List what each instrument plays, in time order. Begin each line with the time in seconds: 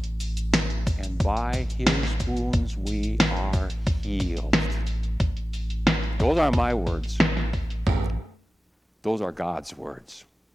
Already playing: analog synth bass A1
0.04 closed hi-hat
0.20 open hi-hat, cabasa
0.37 closed hi-hat, cabasa
0.54 snare, closed hi-hat, cabasa
0.70 closed hi-hat
0.87 kick, open hi-hat, cabasa
1.03 closed hi-hat, cabasa
1.20 kick, closed hi-hat, cabasa
1.37 closed hi-hat
1.53 kick, open hi-hat, cabasa
1.70 closed hi-hat, cabasa
1.87 snare, closed hi-hat, cabasa
2.03 snare, closed hi-hat
2.20 kick, open hi-hat, cabasa
2.37 closed hi-hat, cabasa
2.53 analog synth bass A1, kick, closed hi-hat, cabasa
2.70 closed hi-hat
2.87 open hi-hat, cabasa
3.03 closed hi-hat, cabasa
3.20 snare, closed hi-hat, cabasa
3.37 closed hi-hat
3.53 kick, open hi-hat, cabasa
3.70 closed hi-hat, cabasa
3.87 kick, closed hi-hat, cabasa
4.03 closed hi-hat
4.20 kick, open hi-hat, cabasa
4.37 closed hi-hat, cabasa
4.53 snare, closed hi-hat, cabasa
4.70 closed hi-hat
4.87 open hi-hat, cabasa
5.03 closed hi-hat, cabasa
5.20 analog synth bass A1, kick, closed hi-hat, cabasa
5.37 closed hi-hat
5.53 open hi-hat, cabasa
5.70 closed hi-hat, cabasa
5.87 snare, closed hi-hat, cabasa
6.03 closed hi-hat
6.20 kick, open hi-hat, cabasa
6.37 closed hi-hat, cabasa
6.53 kick, closed hi-hat, cabasa
6.70 closed hi-hat
6.87 kick, open hi-hat, cabasa
7.03 closed hi-hat, cabasa
7.20 snare, closed hi-hat, cabasa
7.37 snare, closed hi-hat
7.53 kick, open hi-hat, cabasa
7.70 closed hi-hat, cabasa
7.87 analog synth bass A1, kick, floor tom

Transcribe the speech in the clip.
and by his wounds we are healed. Those are my words. Those are God's words.